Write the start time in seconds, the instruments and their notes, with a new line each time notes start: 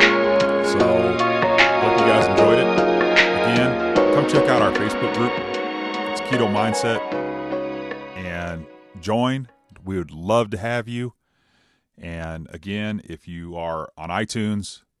Already playing: fm electric piano A#2 A#3 F4 G#4 C#5, nylon-string guitar A#2 G#3 C#4, string section A#4 G#5 C#6
0.01 nylon-string guitar F4, clap, closed hi-hat
0.24 analog synth bass C#2, nylon-string guitar G#3
0.40 analog synth bass F1, nylon-string guitar C#4, kick, closed hi-hat
0.64 nylon-string guitar G#3
0.79 analog synth bass A#1, fm electric piano A#2 A#3 F4 F#4 C#5 D#5, nylon-string guitar A#2, string section C#5 F5 D#6, closed hi-hat
1.03 nylon-string guitar C#4
1.19 nylon-string guitar F4, fm electric piano F5 C#6, closed hi-hat
1.42 nylon-string guitar F#3, fm electric piano C#5 A#5, kick, cross-stick
1.59 analog synth bass G#1, nylon-string guitar F4, fm electric piano G#5, clap, closed hi-hat
1.82 nylon-string guitar F#3, fm electric piano A#4 F#5
1.98 nylon-string guitar C#4, fm electric piano G#4 F5, closed hi-hat
2.21 analog synth bass F#1, nylon-string guitar F#3, fm electric piano A#4 F#5, kick
2.37 analog synth bass F#1, nylon-string guitar F#2, fm electric piano F#3 F4 G#4 A#4 D#5, string section A#4 G#5, closed hi-hat
2.61 nylon-string guitar A#3
2.77 fm electric piano F#3 F4 G#4 A#4 F5, nylon-string guitar D#4, kick, closed hi-hat
3.01 nylon-string guitar F3, cross-stick
3.17 nylon-string guitar D#4, clap, closed hi-hat
3.40 nylon-string guitar F3
3.56 analog synth bass D#2, nylon-string guitar A#3, kick, closed hi-hat
3.79 nylon-string guitar F3
3.95 analog synth bass G#1, nylon-string guitar G#2, fm electric piano G#3 D#4 F#4 A#4 B4 C#5, string section B3 F#5 A#5 C#6, kick, closed hi-hat, downlifter
4.35 nylon-string guitar F#3, fm electric piano G#3 D#4 F#4 A#4 B4 C#5, closed hi-hat
4.58 kick
4.75 nylon-string guitar C#4, cross-stick, closed hi-hat
5.14 analog synth bass A#1, nylon-string guitar B3, closed hi-hat
5.37 analog synth bass G#2, kick
5.54 nylon-string guitar F#3, closed hi-hat
5.94 analog synth bass A#1, nylon-string guitar B3, closed hi-hat
6.16 analog synth bass A#1
6.33 nylon-string guitar B3, fm electric piano F#4 D#5, cross-stick, closed hi-hat
6.56 nylon-string guitar C#4, fm electric piano A#4 F#5
6.72 nylon-string guitar F#3, fm electric piano B4 G#5
6.96 fm electric piano D#5 B5
7.11 analog synth bass C#2, fm electric piano C#3 G#3 D#4 F#4 B4, nylon-string guitar C#3, string section C#5 B5 D#6, kick
7.51 fm electric piano C#3 G#3 D#4 F#4 C#5, nylon-string guitar F#3
7.91 nylon-string guitar D#4, cross-stick
8.30 analog synth bass F#2, nylon-string guitar B3
8.53 analog synth bass C#3, kick
8.70 nylon-string guitar F#3
8.93 analog synth bass C#2
9.09 analog synth bass C#2, nylon-string guitar B3, kick
9.49 analog synth bass D#2, nylon-string guitar C#4, fm electric piano G#5, cross-stick
9.72 analog synth bass D#2, nylon-string guitar D#4
9.87 fm electric piano C#3 G#3 D#4 F#4 B4 D#5, nylon-string guitar F#3
10.11 analog synth bass G#1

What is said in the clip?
So I hope you guys enjoyed it. Again, come check out our Facebook group. It's Keto Mindset and join. We would love to have you. And again, if you are on iTunes,